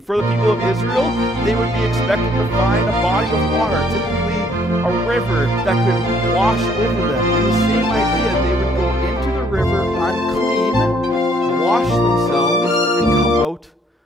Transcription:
0.17 double bass section A#1, cello section A#2, viola section F3 A#3, violin section F4 A#4 D5
0.37 viola section F3 A#3, violin section F4 A#4
0.56 double bass section A#1, cello section A#2, viola section F3 A#3, violin section F4 A#4 F5
0.76 viola section F3 A#3, violin section F4 A#4
0.89 violin section A5
0.95 double bass section A#1, cello section A#2, viola section F3 A#3, violin section F4 A#4 G5
1.14 viola section F3 A#3, violin section F4 A#4
1.35 double bass section A#1, cello section A#2, viola section F3 C4, violin section F4 A4 F5
1.54 viola section F3 C4, violin section F4 A4
1.72 double bass section A#1, cello section A#2, viola section F3 C4, violin section F4 A4 D#5
1.92 viola section F3 C4, violin section F4 A4
2.11 double bass section A#1, cello section A#2, viola section F3 C4, violin section F4 A4
2.31 viola section F3 C4, violin section F4 A4
2.50 double bass section A#1, cello section A#2, viola section F3 D4, violin section F4 A#4 D5
2.69 viola section F3 D4, violin section F4 A#4
2.89 double bass section A#1, cello section A#2, viola section F3 D4, violin section F4 A#4 F5
3.07 viola section F3 D4, violin section F4 A#4
3.19 violin section A5
3.28 double bass section D#2, cello section D#2, viola section D#3 D#4, violin section G4 C5 G5
3.48 viola section D#3 D#4, violin section G4 C5
3.68 double bass section F1, cello section F2, viola section D3 A#3, violin section A#4 D5 G5
3.87 viola section D3 A#3, violin section A#4 D5
4.07 double bass section F1, cello section F2, viola section D3 A#3, violin section A#4 D5 F5
4.28 viola section D3 A#3, violin section A#4 D5
4.47 double bass section F1, cello section F2, viola section F3 A3, violin section F4 C5
4.67 viola section F3 A3, violin section F4 C5
4.87 double bass section A#1, cello section A#2, viola section F3 A#3, violin section F4 A#4 D5
5.07 viola section F3 A#3, violin section F4 A#4
5.26 double bass section A#1, cello section A#2, viola section F3 A#3, violin section F4 A#4 F5
5.45 viola section F3 A#3, violin section F4 A#4
5.57 violin section A5
5.64 double bass section A#1, cello section A#2, viola section F3 A#3, violin section F4 A#4 G5
5.83 viola section F3 A#3, violin section F4 A#4
6.02 double bass section A#1, cello section A#2, viola section F3 A3, violin section F4 C5 F5
6.21 viola section F3 A3, violin section F4 C5
6.40 double bass section A#1, cello section A#2, viola section F3 A3, violin section F4 C5 D#5
6.58 viola section F3 A3, violin section F4 C5
6.76 double bass section A#1, cello section A#2, viola section F3 A3, violin section F4 C5
6.96 viola section F3 A3, violin section F4 C5
7.14 double bass section A1, cello section A2, viola section F3 C4, violin section F4 C5
7.52 viola section F3 C4, violin section F4 C5 F5
7.72 viola section E3
7.83 violin section A5
7.92 double bass section A#1, cello section A#2, viola section D3 D4, violin section G4 A#4 G5
8.12 viola section E3
8.33 double bass section C2, cello section C3, viola section F3 C4, violin section F4 A4 D5
8.75 viola section F3 C4, violin section F4 A4 C5
9.15 double bass section C2, cello section C3, viola section G3 C4, violin section E4 G4
9.56 double bass section F1, cello section F2, timpani F2, bassoon A3, french horn section A3 C4, clarinet F4, cor anglais C5, violin section F5
9.77 bassoon A3, clarinet F4, cor anglais C5
9.94 viola section F3 F4, bassoon A3, violin section F4 A4 A5, clarinet F4, cor anglais C5
10.15 bassoon A3, clarinet F4, cor anglais C5
10.35 viola section F3 F4, bassoon A3, violin section F4 A4 C6, clarinet F4, cor anglais C5
10.54 bassoon A3, clarinet F4, cor anglais C5
10.73 double bass section A1, cello section A2, french horn section F3, bassoon C4, clarinet F4, cor anglais C5, violin section A5
10.92 bassoon C4, clarinet F4, cor anglais C5
11.03 violin section G5
11.12 viola section F3 F4, bassoon C4, violin section F4 C5 F5, clarinet F4, cor anglais C5
11.31 bassoon C4, clarinet F4, cor anglais C5
11.43 violin section E5
11.50 viola section F3 F4, bassoon C4, clarinet F4, violin section F4 C5 F5, cor anglais C5
11.70 bassoon C4, clarinet F4, cor anglais C5
11.89 double bass section A#1, cello section A#2, bassoon A#3, french horn section D4, clarinet F4, cor anglais D5, violin section A#5
12.08 bassoon A#3, clarinet F4, cor anglais D5
12.27 viola section F3 F4, bassoon A#3, clarinet F4, violin section A#4 D5 D6, cor anglais D5
12.47 bassoon A#3, clarinet F4, cor anglais D5
12.65 viola section F3 F4, bassoon A#3, clarinet F4, violin section A#4 D5 F6, cor anglais D5
12.86 bassoon A#3, clarinet F4, cor anglais D5
13.04 double bass section D2, cello section D2, french horn section A#3, bassoon A#3, clarinet F4, cor anglais D5, violin section D6
13.24 bassoon A#3, clarinet F4, cor anglais D5
13.36 violin section C6
13.42 violin section A#4

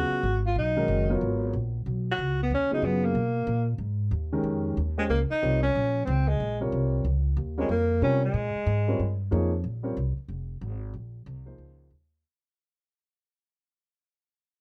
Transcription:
Already playing: upright piano C#3 F#3 B3 F4 G#4, tenor saxophone F#4
0.11 muted upright bass stroke
0.23 upright bass G#1
0.46 tenor saxophone F4
0.55 upright bass B1, tenor saxophone D#4
0.76 upright piano D#3 G#3 C#4 F#4 A#4
0.88 upright bass F#1
1.09 upright piano F#3 B3 F4 A#4 C#5
1.21 upright bass G#1
1.53 upright bass A#1
1.86 upright bass B1
2.12 tenor saxophone F#4
2.18 upright bass C#2
2.43 tenor saxophone B3
2.50 upright bass D#2
2.54 tenor saxophone C#4
2.71 upright piano C#3 F#3 B3 F4 G#4, tenor saxophone D#4, muted upright bass stroke
2.82 upright bass F#2, tenor saxophone B3
3.05 tenor saxophone A#3
3.15 upright bass B2
3.47 upright bass A#2
3.78 upright bass G#2
4.11 upright bass D#2
4.32 upright piano D#3 G#3 C#4 G4 A#4
4.43 upright bass F2
4.77 upright bass D#2
4.98 upright piano G#3 C#4 G4 C5 D#5, tenor saxophone G#3
5.09 upright bass C#2, tenor saxophone A#3
5.31 tenor saxophone D#4
5.42 upright bass C2, upright piano G3 C4 F4 A#4 C#5
5.63 tenor saxophone C#4
5.75 upright bass A#1
6.05 upright bass C#2, tenor saxophone C4
6.28 tenor saxophone G#3
6.40 upright bass A#1
6.60 upright piano C3 G3 F4 A#4 C#5
6.72 upright bass C2
7.05 upright bass C#2
7.37 upright bass D#2
7.58 upright piano G3 C4 F4 A#4 C#5, tenor saxophone G#3
7.69 upright bass F2, tenor saxophone A#3
8.02 upright bass C3, upright piano G3 C4 F4 A#4 C#5, tenor saxophone C#4
8.25 tenor saxophone G#3
8.34 upright bass A#2
8.55 muted upright bass stroke
8.66 upright bass G#2
8.88 upright piano G3 C4 F4 A#4 C#5
8.99 upright bass G2
9.31 upright bass F2, upright piano F3 A#3 D#4 G#4 C#5
9.64 upright bass A#1
9.83 upright piano G3 C4 F4 A#4 C#5
9.97 upright bass C2
10.18 muted upright bass stroke
10.28 upright bass F1
10.61 upright bass G#1
10.94 upright bass A#1
11.26 upright bass C2
11.46 upright piano F3 A#3 D#4 G#4 C5
11.58 upright bass C#2
11.90 upright bass D#2

